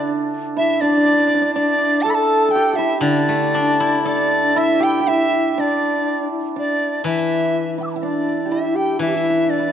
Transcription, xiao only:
0, 0, Header, 1, 2, 480
1, 0, Start_track
1, 0, Tempo, 974026
1, 525, Time_signature, 2, 2, 24, 8
1, 1492, Tempo, 1013514
1, 2932, Tempo, 980392
1, 4720, End_track
2, 0, Start_track
2, 0, Title_t, "Xiao"
2, 0, Program_c, 0, 77
2, 283, Note_on_c, 0, 64, 77
2, 395, Note_off_c, 0, 64, 0
2, 404, Note_on_c, 0, 62, 81
2, 745, Note_off_c, 0, 62, 0
2, 765, Note_on_c, 0, 62, 73
2, 1004, Note_on_c, 0, 69, 92
2, 1012, Note_off_c, 0, 62, 0
2, 1060, Note_off_c, 0, 69, 0
2, 1063, Note_on_c, 0, 69, 102
2, 1364, Note_on_c, 0, 64, 85
2, 1371, Note_off_c, 0, 69, 0
2, 1489, Note_on_c, 0, 62, 80
2, 1496, Note_off_c, 0, 64, 0
2, 1967, Note_off_c, 0, 62, 0
2, 1970, Note_on_c, 0, 62, 78
2, 2199, Note_off_c, 0, 62, 0
2, 2214, Note_on_c, 0, 64, 73
2, 2440, Note_off_c, 0, 64, 0
2, 2450, Note_on_c, 0, 64, 65
2, 2690, Note_on_c, 0, 62, 67
2, 2698, Note_off_c, 0, 64, 0
2, 3045, Note_off_c, 0, 62, 0
2, 3047, Note_on_c, 0, 64, 63
2, 3171, Note_on_c, 0, 62, 63
2, 3178, Note_off_c, 0, 64, 0
2, 3406, Note_off_c, 0, 62, 0
2, 3409, Note_on_c, 0, 64, 70
2, 3765, Note_off_c, 0, 64, 0
2, 3885, Note_on_c, 0, 62, 62
2, 4126, Note_on_c, 0, 64, 68
2, 4133, Note_off_c, 0, 62, 0
2, 4246, Note_on_c, 0, 67, 78
2, 4253, Note_off_c, 0, 64, 0
2, 4365, Note_off_c, 0, 67, 0
2, 4368, Note_on_c, 0, 64, 71
2, 4407, Note_on_c, 0, 67, 62
2, 4414, Note_off_c, 0, 64, 0
2, 4442, Note_on_c, 0, 64, 78
2, 4450, Note_off_c, 0, 67, 0
2, 4606, Note_on_c, 0, 62, 66
2, 4613, Note_off_c, 0, 64, 0
2, 4720, Note_off_c, 0, 62, 0
2, 4720, End_track
0, 0, End_of_file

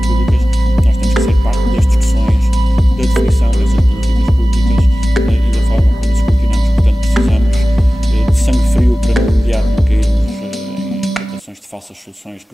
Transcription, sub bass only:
0, 0, Header, 1, 2, 480
1, 0, Start_track
1, 0, Key_signature, 0, "minor"
1, 0, Tempo, 500000
1, 271, Time_signature, 4, 2, 24, 8
1, 10941, End_track
2, 0, Start_track
2, 0, Title_t, "Sub bass"
2, 0, Program_c, 0, 38
2, 0, Note_on_c, 0, 33, 99
2, 223, Note_off_c, 0, 33, 0
2, 270, Note_on_c, 0, 33, 99
2, 1183, Note_off_c, 0, 33, 0
2, 1231, Note_on_c, 0, 31, 90
2, 1663, Note_off_c, 0, 31, 0
2, 1711, Note_on_c, 0, 33, 102
2, 2143, Note_off_c, 0, 33, 0
2, 2191, Note_on_c, 0, 33, 103
2, 4063, Note_off_c, 0, 33, 0
2, 4111, Note_on_c, 0, 33, 101
2, 5983, Note_off_c, 0, 33, 0
2, 6031, Note_on_c, 0, 33, 99
2, 7903, Note_off_c, 0, 33, 0
2, 7950, Note_on_c, 0, 33, 100
2, 8863, Note_off_c, 0, 33, 0
2, 8910, Note_on_c, 0, 31, 90
2, 9343, Note_off_c, 0, 31, 0
2, 9389, Note_on_c, 0, 33, 102
2, 9823, Note_off_c, 0, 33, 0
2, 10941, End_track
0, 0, End_of_file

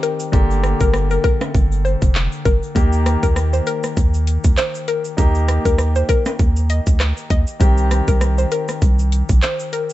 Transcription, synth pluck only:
0, 0, Header, 1, 2, 480
1, 0, Start_track
1, 0, Tempo, 606061
1, 264, Time_signature, 4, 2, 24, 8
1, 7866, End_track
2, 0, Start_track
2, 0, Title_t, "Synth pluck"
2, 0, Program_c, 0, 84
2, 24, Note_on_c, 0, 70, 80
2, 111, Note_off_c, 0, 70, 0
2, 639, Note_on_c, 0, 70, 80
2, 707, Note_off_c, 0, 70, 0
2, 879, Note_on_c, 0, 70, 79
2, 947, Note_off_c, 0, 70, 0
2, 983, Note_on_c, 0, 70, 96
2, 1070, Note_off_c, 0, 70, 0
2, 1464, Note_on_c, 0, 72, 78
2, 1551, Note_off_c, 0, 72, 0
2, 1944, Note_on_c, 0, 70, 76
2, 2031, Note_off_c, 0, 70, 0
2, 2558, Note_on_c, 0, 70, 78
2, 2626, Note_off_c, 0, 70, 0
2, 2798, Note_on_c, 0, 72, 72
2, 2866, Note_off_c, 0, 72, 0
2, 2905, Note_on_c, 0, 70, 90
2, 2992, Note_off_c, 0, 70, 0
2, 3624, Note_on_c, 0, 72, 93
2, 3711, Note_off_c, 0, 72, 0
2, 3866, Note_on_c, 0, 70, 79
2, 3952, Note_off_c, 0, 70, 0
2, 4479, Note_on_c, 0, 70, 83
2, 4547, Note_off_c, 0, 70, 0
2, 4720, Note_on_c, 0, 72, 79
2, 4788, Note_off_c, 0, 72, 0
2, 4825, Note_on_c, 0, 70, 92
2, 4912, Note_off_c, 0, 70, 0
2, 5306, Note_on_c, 0, 75, 78
2, 5392, Note_off_c, 0, 75, 0
2, 5785, Note_on_c, 0, 75, 81
2, 5872, Note_off_c, 0, 75, 0
2, 6399, Note_on_c, 0, 70, 73
2, 6467, Note_off_c, 0, 70, 0
2, 6639, Note_on_c, 0, 72, 68
2, 6707, Note_off_c, 0, 72, 0
2, 6746, Note_on_c, 0, 70, 86
2, 6832, Note_off_c, 0, 70, 0
2, 7465, Note_on_c, 0, 72, 88
2, 7552, Note_off_c, 0, 72, 0
2, 7705, Note_on_c, 0, 70, 78
2, 7792, Note_off_c, 0, 70, 0
2, 7866, End_track
0, 0, End_of_file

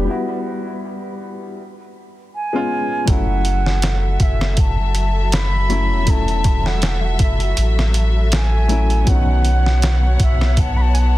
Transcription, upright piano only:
0, 0, Header, 1, 2, 480
1, 0, Start_track
1, 0, Tempo, 750000
1, 49, Time_signature, 4, 2, 24, 8
1, 7153, End_track
2, 0, Start_track
2, 0, Title_t, "Upright piano"
2, 0, Program_c, 0, 0
2, 0, Control_c, 0, 64, 127
2, 30, Note_on_c, 0, 55, 68
2, 44, Note_on_c, 0, 59, 66
2, 55, Note_on_c, 0, 64, 67
2, 57, Control_c, 0, 64, 0
2, 69, Note_on_c, 0, 66, 82
2, 154, Control_c, 0, 64, 127
2, 986, Note_off_c, 0, 55, 0
2, 993, Note_off_c, 0, 59, 0
2, 999, Note_off_c, 0, 64, 0
2, 1006, Note_off_c, 0, 66, 0
2, 1016, Control_c, 0, 64, 0
2, 1122, Control_c, 0, 64, 127
2, 1619, Note_on_c, 0, 56, 88
2, 1626, Note_on_c, 0, 59, 79
2, 1631, Note_on_c, 0, 61, 80
2, 1637, Note_on_c, 0, 65, 103
2, 1942, Note_off_c, 0, 56, 0
2, 1945, Note_off_c, 0, 59, 0
2, 1948, Note_off_c, 0, 61, 0
2, 1951, Note_off_c, 0, 65, 0
2, 1954, Note_on_c, 0, 54, 75
2, 1968, Note_on_c, 0, 57, 70
2, 1977, Control_c, 0, 64, 0
2, 1981, Note_on_c, 0, 61, 64
2, 1994, Note_on_c, 0, 64, 81
2, 2090, Control_c, 0, 64, 127
2, 3615, Note_off_c, 0, 54, 0
2, 3623, Note_off_c, 0, 57, 0
2, 3629, Note_off_c, 0, 61, 0
2, 3636, Note_off_c, 0, 64, 0
2, 3642, Note_on_c, 0, 54, 84
2, 3648, Note_on_c, 0, 57, 81
2, 3655, Note_on_c, 0, 61, 76
2, 3660, Note_on_c, 0, 64, 97
2, 3857, Note_off_c, 0, 54, 0
2, 3863, Note_off_c, 0, 57, 0
2, 3866, Note_off_c, 0, 61, 0
2, 3867, Note_on_c, 0, 54, 73
2, 3869, Note_off_c, 0, 64, 0
2, 3882, Note_on_c, 0, 57, 69
2, 3895, Note_on_c, 0, 61, 65
2, 3908, Note_on_c, 0, 64, 81
2, 5532, Note_off_c, 0, 54, 0
2, 5539, Note_off_c, 0, 57, 0
2, 5546, Note_off_c, 0, 61, 0
2, 5553, Note_off_c, 0, 64, 0
2, 5557, Note_on_c, 0, 54, 88
2, 5563, Note_on_c, 0, 57, 82
2, 5571, Note_on_c, 0, 61, 79
2, 5577, Note_on_c, 0, 64, 94
2, 5777, Note_off_c, 0, 54, 0
2, 5780, Note_off_c, 0, 57, 0
2, 5784, Note_off_c, 0, 61, 0
2, 5787, Note_off_c, 0, 64, 0
2, 5788, Note_on_c, 0, 54, 73
2, 5802, Note_on_c, 0, 59, 69
2, 5814, Note_on_c, 0, 61, 69
2, 5816, Control_c, 0, 64, 0
2, 5829, Note_on_c, 0, 51, 79
2, 5948, Control_c, 0, 64, 127
2, 7153, Note_off_c, 0, 51, 0
2, 7153, Note_off_c, 0, 54, 0
2, 7153, Note_off_c, 0, 59, 0
2, 7153, Note_off_c, 0, 61, 0
2, 7153, End_track
0, 0, End_of_file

